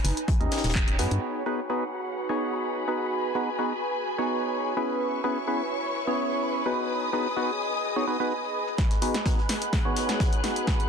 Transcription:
Already playing: analog synth pad D#4
0.04 fm bass F#1, closed hi-hat, open hi-hat
0.17 closed hi-hat
0.28 kick, closed hi-hat
0.40 fm bass D#2, synth stab C#4 D#4 G4 A#4 D#5, closed hi-hat
0.51 snare, closed hi-hat, open hi-hat
0.57 snare, closed hi-hat
0.64 fm bass D#1, analog synth pad C#5, snare, closed hi-hat
0.69 snare, closed hi-hat
0.75 kick, clap
0.88 closed hi-hat
0.99 fm bass G2, synth stab B3 D#4 F#4 G#4 B4, snare, closed hi-hat, open hi-hat
1.11 fm bass G2, closed hi-hat
1.22 analog synth pad F#4, string section G#4 F#5 B5, crash
1.46 synth stab B3 D#4 F#4 G#4 B4
1.57 analog synth pad B4, cabasa
1.70 synth stab B3 D#4 F#4 G#4 B4, cabasa
1.82 cabasa
2.06 cabasa
2.17 cabasa
2.29 synth stab B3 D#4 F#4 G#4 C#5, analog synth pad G#5, cabasa
2.53 cabasa
2.65 cabasa
2.77 cabasa
2.88 synth stab B3 D#4 F#4 G#4 B4
3.01 cabasa
3.11 string section G#5, cabasa
3.24 cabasa
3.35 synth stab B3 D#4 F#4 G#4 B4
3.48 cabasa
3.59 synth stab B3 D#4 F#4 G#4 B4, cabasa
3.71 cabasa
3.95 cabasa
4.06 cabasa
4.18 synth stab B3 D#4 F#4 G#4 C#5, cabasa
4.42 cabasa
4.54 cabasa
4.66 cabasa
4.77 synth stab B3 C#4 E4 G#4 B4
4.90 cabasa
5.00 analog synth pad E4, string section B4 E5 C#6, cabasa
5.09 analog synth pad C#5
5.13 cabasa
5.24 synth stab B3 C#4 E4 G#4 B4
5.37 cabasa
5.47 synth stab B3 C#4 E4 G#4 B4, cabasa
5.60 cabasa
5.66 analog synth pad B5
5.84 cabasa
5.95 cabasa
6.07 synth stab B3 C#4 E4 G#4 C#5, cabasa
6.31 cabasa
6.42 cabasa
6.55 cabasa
6.66 synth stab B3 D#4 F#4 G#4 B4, analog synth pad G#4, string section G#5 D#6
6.78 cabasa
6.89 analog synth pad D#5, cabasa
7.02 cabasa
7.13 synth stab B3 D#4 F#4 G#4 B4
7.26 cabasa
7.37 synth stab B3 D#4 F#4 G#4 B4, cabasa
7.49 cabasa
7.73 cabasa
7.84 cabasa
7.96 synth stab B3 D#4 F#4 G#4 C#5, cabasa
8.07 synth stab B3 D#4 F#4 G#4 B4
8.20 synth stab B3 D#4 F#4 G#4 B4, cabasa
8.31 cabasa
8.44 cabasa
8.67 cabasa
8.78 string section B4 G#5 F#6, kick, snare, closed hi-hat
8.91 snare, closed hi-hat
9.02 synth stab B3 D#4 F#4 G#4 B4, closed hi-hat, open hi-hat
9.14 snare, closed hi-hat
9.26 synth stab B3 D#4 F#4 G#4 B4, kick, snare, closed hi-hat
9.37 analog synth pad F#5, snare
9.49 snare, closed hi-hat, open hi-hat
9.62 closed hi-hat
9.73 kick, snare, closed hi-hat
9.85 synth stab B3 D#4 F#4 G#4 C#5
9.96 snare, closed hi-hat, open hi-hat
10.09 snare, closed hi-hat
10.20 kick, snare, closed hi-hat
10.33 closed hi-hat
10.44 synth stab B3 D#4 F#4 G#4 B4, snare, closed hi-hat, open hi-hat
10.56 closed hi-hat
10.67 kick, snare, closed hi-hat
10.80 closed hi-hat

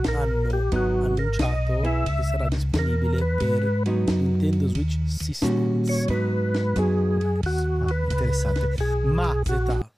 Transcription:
0.04 tonewheel organ A#1, kick, snare, hi-hat pedal, ride
0.08 tonewheel organ A#4
0.50 tonewheel organ G4, ride
0.72 tonewheel organ G#1, hollow-body jazz guitar F#3 B3 D#4, kick, ride
0.76 tonewheel organ F#4
1.17 tonewheel organ A#4, ride
1.39 tonewheel organ B1 D#5, kick, snare, hi-hat pedal, ride
1.83 hollow-body jazz guitar B3 E4 G#4, tonewheel organ E5, ride
2.06 tonewheel organ C#2, kick, ride
2.52 snare, ride
2.73 tonewheel organ E2, kick, snare, hi-hat pedal, ride
2.79 tonewheel organ A#4
3.18 tonewheel organ B4, ride
3.40 tonewheel organ G#2, kick, ride
3.86 hollow-body jazz guitar F#3 B3 D#4, ride
4.07 tonewheel organ F#2, kick, snare, hi-hat pedal, ride
4.53 ride
4.75 tonewheel organ D#2, kick, ride
5.20 tonewheel organ D#2, ride
5.41 tonewheel organ A#2, hollow-body jazz guitar D#3 G3 C#4 F#4, kick, snare, hi-hat pedal, ride
5.87 tonewheel organ C#5, ride
6.08 tonewheel organ G#2 B4, hollow-body jazz guitar F#3 B3 D#4, kick, ride
6.54 snare, ride
6.76 tonewheel organ F#2 G#4, hollow-body jazz guitar F#3 B3 D#4, kick, hi-hat pedal, ride
7.21 ride
7.43 tonewheel organ D#2 F#4, kick, ride
7.88 tonewheel organ B4, ride
8.10 tonewheel organ C#2, kick, hi-hat pedal, ride
8.56 snare, ride
8.78 tonewheel organ B1 G#4, kick, ride
9.24 ride
9.46 tonewheel organ A#1 F#4, kick, hi-hat pedal, ride
9.69 snare

